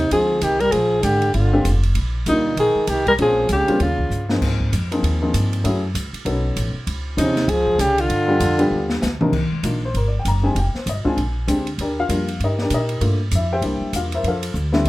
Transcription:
Already playing: upright bass D#2, trombone C3
0.11 upright bass D2, trombone F3, upright piano G#3 C4 D#4 F4 G#4, alto saxophone G#4, kick, ride
0.41 upright bass C2, trombone D#3, alto saxophone G4, kick, hi-hat pedal, ride
0.60 trombone G3, alto saxophone A#4, ride
0.72 upright bass A#1, trombone F3, alto saxophone G#4, kick, ride
1.02 upright bass G#1, trombone D3, alto saxophone G4, kick, hi-hat pedal, ride
1.22 ride
1.34 upright bass G1, trombone D3, alto saxophone F4, kick, ride
1.53 upright piano G#3 C4 D4 F4 G4
1.65 upright bass F1, kick, hi-hat pedal, ride
1.83 ride
1.95 upright bass A#1, kick, ride
2.26 upright bass D2, trombone A#2, upright piano G3 A#3 D4 D#4 F4, alto saxophone D#4, kick, hi-hat pedal, ride
2.57 upright bass A#1, trombone D#3, alto saxophone G#4, kick, ride
2.75 muted upright bass stroke
2.87 upright bass C2, trombone D#3, alto saxophone G4, kick, hi-hat pedal, ride
3.07 trombone G3, alto saxophone A#4, kick, ride
3.18 upright bass A#1, trombone F3, upright piano G#3 A#3 C4 C#4 F4, alto saxophone G#4, kick, ride
3.49 upright bass C#2, trombone C#3, alto saxophone G4, kick, hi-hat pedal, ride
3.67 upright piano G3 A#3 C4 C#4 F4, muted upright bass stroke, ride
3.80 upright bass D#2, trombone C#3, alto saxophone F4, kick, ride
3.99 kick
4.10 upright bass G2, hi-hat pedal
4.29 upright piano F3 A#3 C4 D#4 G#4, snare
4.41 upright bass G#2, kick, snare, crash
4.60 kick
4.73 upright bass F2, kick, hi-hat pedal, ride
4.92 upright piano F3 A#3 C4 D#4 G#4, ride
5.03 upright bass D#2, kick, ride
5.22 upright piano F3 A#3 C4 D#4 G#4
5.34 upright bass G2, kick, hi-hat pedal, ride
5.53 ride
5.64 upright bass F#2, upright piano F#3 A3 C#4 E4 G#4, kick, ride
5.94 upright bass C#2, kick, hi-hat pedal, ride
6.13 muted upright bass stroke, ride
6.25 upright bass B1, upright piano F#3 B3 C#4 D#4 A4, kick, ride
6.56 upright bass A1, kick, hi-hat pedal, ride
6.75 muted upright bass stroke
6.87 upright bass C#2, kick, ride
7.17 upright bass D#2, trombone C3, upright piano F3 C4 C#4 D#4 G#4, alto saxophone D#4, kick, hi-hat pedal, ride
7.37 snare, ride
7.48 upright bass C#2, trombone F3, alto saxophone G#4, kick, ride
7.67 kick
7.79 upright bass C2, trombone C#3, alto saxophone G4, kick, hi-hat pedal, ride
7.98 trombone D3, alto saxophone F4, ride
8.10 upright bass G2, kick, ride
8.28 upright piano G3 B3 D4 F4 G4
8.40 upright bass F2, kick, hi-hat pedal, ride
8.58 upright piano G3 B3 D4 F4 G4, ride
8.71 upright bass D#2
8.90 snare
9.02 upright bass D2, snare, hi-hat pedal
9.20 upright piano C3 F3 A#3 D4 D#4 A#4, muted upright bass stroke, mid tom
9.32 upright bass C2, kick, crash
9.52 muted upright bass stroke
9.63 upright bass A#1, upright piano A#3 D4 D#4 F4, kick, hi-hat pedal, ride
9.85 upright piano C5
9.94 upright bass G1, upright piano A#4, kick, ride
10.08 upright piano D5
10.19 upright piano G5
10.25 upright bass F#1, upright piano A#5, kick, hi-hat pedal, ride
10.43 upright piano G#3 C4 D#4 G4 G#5
10.55 upright bass F1, upright piano G5, kick, ride
10.75 upright piano C5, muted upright bass stroke, snare
10.86 upright bass G1, upright piano D#5, kick, hi-hat pedal, ride
11.04 upright piano G#3 C4 D4 F4 G#5, muted upright bass stroke, kick
11.17 upright bass A#1, kick, ride
11.47 upright bass D2, upright piano G#3 C4 D4 G4, kick, hi-hat pedal, ride
11.67 ride
11.78 upright bass D#2, upright piano D4 G4 A#4 D5, kick, ride
11.99 upright piano F4 F5
12.09 upright bass F2, upright piano G3 A#3 D4 F4, kick, hi-hat pedal, ride
12.28 ride
12.40 upright bass G2, upright piano D#4, kick, ride
12.44 upright piano G4 A#4 D#5
12.59 upright piano D4 G4 A#4 D5, snare
12.70 upright bass A#2, upright piano G4 A#4, kick, hi-hat pedal, ride
12.74 upright piano D#4 D#5
12.89 ride
13.01 upright bass G2, upright piano A3 A#3 D4 F4, kick, ride
13.31 upright bass F2, upright piano E5, kick, hi-hat pedal, ride
13.36 upright piano E4
13.53 upright piano G4 C5 E5 G5
13.62 upright bass C2, upright piano G3 A#3 D4 E4, kick, ride
13.81 muted upright bass stroke
13.93 upright bass E2, upright piano F4 F5, kick, hi-hat pedal, ride
14.12 upright piano E4 A#4 C5 E5, ride
14.23 upright bass F2, upright piano C5, kick, ride
14.28 upright piano F4 A4 F5
14.43 ride
14.54 upright bass D2, kick, hi-hat pedal
14.72 upright piano G3 A3 C4 E4, snare
14.85 upright bass C2, kick

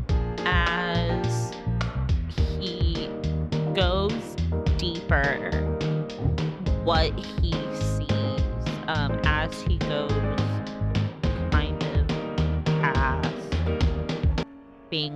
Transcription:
0.09 fingered electric bass A#1, grand piano F3 A#3 D4 G#4, kick, closed hi-hat
0.38 grand piano F3 A#3 D4 G#4, closed hi-hat
0.52 fingered electric bass A#1, kick
0.66 grand piano F3 A#3 D4 G#4, finger snap, closed hi-hat
0.95 fingered electric bass A#1, closed hi-hat
1.09 grand piano F3 A#3 D4 G4
1.24 fingered electric bass A#2, closed hi-hat
1.52 closed hi-hat
1.66 fingered electric bass A#1
1.81 finger snap, closed hi-hat
1.95 fingered electric bass C2
2.09 fingered electric bass E2, kick, closed hi-hat
2.38 fingered electric bass D#2, grand piano G3 A#3 D#4 A#4, kick, snare, closed hi-hat
2.66 closed hi-hat
2.81 fingered electric bass D#2, kick
2.95 grand piano G3 A#3 D#4 A#4, snare, closed hi-hat
3.24 fingered electric bass D#2, closed hi-hat
3.52 fingered electric bass D#3, grand piano G3 A#3 D#4 A#4, snare, closed hi-hat
3.66 grand piano G3 A#3 D#4 F4
3.81 kick, closed hi-hat
3.95 fingered electric bass D#2
4.09 snare, closed hi-hat
4.38 fingered electric bass E2, closed hi-hat
4.52 grand piano G3 A#3 D#4 A#4
4.66 fingered electric bass D#2, kick, snare, closed hi-hat
4.95 closed hi-hat
5.09 fingered electric bass D#2, kick
5.23 grand piano G3 A#3 D#4 A#4, snare, closed hi-hat
5.52 fingered electric bass D#2, grand piano G3 A#3 D#4 A#4, closed hi-hat
5.66 grand piano G3 A#3 D#4 A#4
5.81 fingered electric bass D#3, snare, closed hi-hat
6.10 closed hi-hat
6.24 fingered electric bass D#2
6.38 fingered electric bass D#3, snare, closed hi-hat
6.66 fingered electric bass G#1, grand piano G#3 C4 D#4 C5, kick, closed hi-hat
6.81 fingered electric bass A1
6.95 fingered electric bass G#1, kick, snare, closed hi-hat
7.24 closed hi-hat
7.38 fingered electric bass G#1, kick
7.52 grand piano G#3 C4 D#4 C5, snare, closed hi-hat
7.81 fingered electric bass G#1, closed hi-hat
8.09 fingered electric bass G#2, grand piano G#3 C4 D#4 C5, snare, closed hi-hat
8.23 grand piano G#3 C4 D#4 C5
8.38 kick, closed hi-hat
8.52 fingered electric bass A#1
8.66 snare, closed hi-hat
8.95 fingered electric bass A1, closed hi-hat
9.09 grand piano G#3 C4 D#4 C5
9.24 fingered electric bass G#1, kick, snare, closed hi-hat
9.52 closed hi-hat
9.66 fingered electric bass G#1, kick
9.80 grand piano G#3 C4 D#4 C5, snare, closed hi-hat
10.09 fingered electric bass G#1, grand piano G#3 C4 D#4 G#4, closed hi-hat
10.23 grand piano G#3 C4 D#4 D5
10.38 fingered electric bass G#2, snare, closed hi-hat
10.67 closed hi-hat
10.81 fingered electric bass G#1
10.95 fingered electric bass G#2, snare, closed hi-hat
11.23 fingered electric bass G#1, grand piano G#3 C4 D#4 C5, kick, snare, closed hi-hat
11.38 fingered electric bass E2
11.52 fingered electric bass D#2, grand piano G3 A#3 D#4 A#4, kick, snare, closed hi-hat
11.81 snare, closed hi-hat
11.95 fingered electric bass D#2, kick
12.09 grand piano G3 A#3 D#4 A#4, snare, closed hi-hat
12.38 fingered electric bass D#2, snare, closed hi-hat
12.66 fingered electric bass D#3, grand piano G3 A#3 D#4 A#4, snare, closed hi-hat
12.80 grand piano G3 A#3 D#4 A#4
12.95 kick, snare, closed hi-hat
13.09 fingered electric bass D#2
13.24 snare, closed hi-hat
13.52 fingered electric bass E2, snare, closed hi-hat
13.66 grand piano G3 A#3 D#4 A#4
13.81 fingered electric bass D#2, kick, snare, closed hi-hat
14.09 snare, closed hi-hat
14.24 fingered electric bass D#2, kick
14.38 grand piano G3 A#3 D#4 A#4, snare, closed hi-hat

